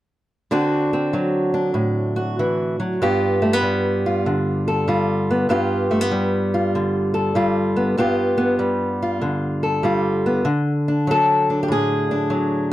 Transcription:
0.51 2.98 D3 medium
0.51 0.92 C4 medium
0.51 1.53 D4 medium
0.51 2.15 F#4 medium
0.93 2.98 C4 medium
1.13 2.38 F#3 medium
1.54 3.02 D4 soft
1.74 2.97 A2 medium
2.16 3.00 F#4 medium
2.39 2.79 E3 medium
2.80 3.00 F#3 medium
3.02 5.49 G2 medium
3.02 3.42 B3 medium
3.02 4.06 F4 medium
3.02 4.67 G4 medium
3.42 3.53 A3 medium
3.53 5.29 B3 soft
3.62 4.87 G3 medium
4.06 4.88 F4 medium
4.26 5.47 D3 medium
4.68 5.47 A4 medium
4.88 5.53 G3 medium
4.88 5.50 F4 medium
5.31 5.49 B3 medium
5.49 7.95 G2 medium
5.49 5.90 B3 medium
5.49 6.54 F4 medium
5.49 7.14 G4 medium
5.91 6.01 A3 medium
6.01 7.75 B3 soft
6.11 7.34 G3 medium
6.54 7.35 F4 medium
6.75 7.96 D3 medium
7.14 7.95 A4 medium
7.35 7.95 G3 medium
7.35 7.95 F4 medium
7.76 7.95 B3 soft
7.98 10.43 G2 medium
7.98 8.36 B3 medium
7.98 9.01 F4 medium
7.98 9.63 G4 medium
8.38 10.24 B3 medium
8.59 9.82 G3 medium
9.02 9.84 F4 soft
9.22 10.43 D3 medium
9.63 10.43 A4 soft
9.83 10.43 G3 medium
9.83 10.43 F4 medium
10.26 10.43 B3 soft
10.45 12.72 D3 medium
10.88 11.49 D4 soft
11.07 12.29 F#3 medium
11.07 11.62 A4 medium
11.50 12.11 D4 soft
11.63 11.68 G4 medium
11.68 12.72 A2 medium
11.68 12.71 G#4 medium
12.11 12.72 D4 soft
12.30 12.72 F#3 medium

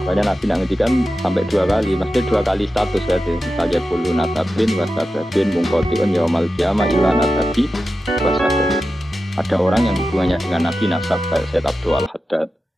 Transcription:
0.00 0.38 C#2 medium
0.00 0.20 F#4 medium
0.23 cross-stick medium
0.23 hi-hat pedal medium
0.23 ride medium
0.41 0.53 A#1 medium
0.41 ride soft
0.54 0.85 B1 medium
0.54 ride soft
0.85 1.17 C#2 medium
0.85 1.06 F#4 medium
0.85 hi-hat pedal medium
0.85 ride medium
1.06 1.47 E4 medium
1.06 ride soft
1.17 1.48 F#2 medium
1.17 ride medium
1.49 1.80 E2 medium
1.49 1.81 D4 medium
1.49 hi-hat pedal medium
1.49 ride medium
1.69 kick soft
1.69 ride soft
1.81 2.12 D2 medium
1.81 ride soft
1.85 2.02 F#4 medium
2.04 2.44 F#4 medium
2.13 2.44 C#2 medium
2.13 hi-hat pedal medium
2.13 ride medium
2.34 ride soft
2.44 2.76 B1 medium
2.44 ride medium
2.76 3.07 G1 medium
2.76 2.97 F#4 medium
2.76 hi-hat pedal soft
2.76 ride medium
2.97 3.38 E4 medium
2.97 ride soft
3.08 3.39 F#1 medium
3.08 ride medium
3.40 3.51 C#2 medium
3.40 3.71 D4 medium
3.40 hi-hat pedal soft
3.40 ride medium
3.51 3.62 B1 medium
3.60 3.71 A1 medium
3.60 ride soft
3.72 3.90 D2 medium
3.72 3.92 F#4 medium
3.72 ride medium
3.91 3.97 D2 soft
3.91 4.34 F#4 medium
4.04 4.35 E2 medium
4.04 hi-hat pedal medium
4.04 ride medium
4.24 ride soft
4.36 4.67 F#2 medium
4.36 ride medium
4.46 snare soft
4.57 snare soft
4.67 4.98 G2 medium
4.67 4.87 F#4 medium
4.67 hi-hat pedal medium
4.67 ride medium
4.87 5.29 E4 medium
4.87 ride soft
4.99 5.30 A2 medium
4.99 ride medium
5.31 5.49 F#2 medium
5.31 5.62 D4 medium
5.31 hi-hat pedal medium
5.31 ride medium
5.50 5.57 F#2 soft
5.50 ride soft
5.63 5.94 E2 medium
5.63 5.83 F#4 medium
5.63 snare soft
5.63 ride soft
5.83 6.25 F#4 medium
5.83 kick medium
5.95 6.26 G2 medium
5.95 hi-hat pedal soft
5.95 ride medium
6.15 ride soft
6.26 6.57 F#2 medium
6.26 ride medium
6.58 6.89 D2 medium
6.58 hi-hat pedal medium
6.58 ride medium
6.78 6.91 G3 medium
6.78 6.91 D4 medium
6.78 6.91 E4 medium
6.78 6.91 G4 medium
6.78 ride soft
6.89 7.21 B1 medium
6.89 7.11 F#3 medium
6.89 7.10 C#4 medium
6.89 7.11 F#4 medium
6.89 ride medium
6.93 7.11 D4 medium
7.11 7.52 A3 medium
7.11 7.52 D4 medium
7.11 7.52 F#4 medium
7.11 7.52 A4 medium
7.21 7.32 C#2 medium
7.21 hi-hat pedal medium
7.21 ride medium
7.31 7.43 B1 medium
7.41 7.51 A1 medium
7.41 ride soft
7.52 7.84 A1 medium
7.52 ride medium
7.74 snare soft
7.84 8.02 F#1 medium
7.84 hi-hat pedal medium
7.84 ride medium
8.04 8.10 F#1 soft
8.04 8.18 B3 medium
8.04 8.18 B4 loud
8.04 ride medium
8.08 8.19 D4 medium
8.08 8.19 F#4 medium
8.16 8.35 B1 medium
8.16 8.38 D4 medium
8.16 8.38 A4 medium
8.16 ride medium
8.21 8.38 A3 medium
8.21 8.38 F#4 medium
8.36 8.42 B1 soft
8.36 8.80 C#4 medium
8.36 8.79 F#4 medium
8.36 8.80 A4 medium
8.36 8.79 C#5 medium
8.48 8.67 C#2 medium
8.48 hi-hat pedal medium
8.48 ride medium
8.68 8.74 C#2 soft
8.68 snare soft
8.80 9.12 D2 medium
8.80 ride medium
9.01 ride soft
9.12 9.44 G2 medium
9.12 hi-hat pedal medium
9.12 ride medium
9.32 ride soft
9.44 9.75 F#2 medium
9.44 ride medium
9.67 9.78 C#4 medium
9.75 10.07 C#2 medium
9.75 hi-hat pedal medium
9.75 ride medium
9.80 9.97 E4 medium
9.96 10.10 G4 loud
9.96 ride medium
10.07 10.39 E2 medium
10.12 10.29 F#4 medium
10.27 10.41 E4 medium
10.27 kick medium
10.39 10.71 F#2 medium
10.39 hi-hat pedal medium
10.39 ride medium
10.44 10.53 F#4 medium
10.54 10.63 G4 medium
10.60 ride soft
10.65 11.40 B4 medium
10.71 11.03 G2 medium
10.71 ride medium
11.03 11.34 F2 medium
11.03 hi-hat pedal medium
11.03 ride medium
11.23 ride soft
11.34 11.66 D2 medium
11.34 ride medium
11.67 11.98 B1 medium
11.67 hi-hat pedal medium
11.67 ride medium
11.89 12.06 A#4 medium
11.98 12.06 F#2 medium
11.98 ride medium

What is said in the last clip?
Makanya Nabi nak ngetikan sampai dua kali, mesti dua kali status kata. Misalnya kulu nasabin wasababin mungkotiun yaumal kiamah illa nasabi wasabab. Ada orang yang hubungannya dengan Nabi nasab kayak Said Abdul Al Haddad.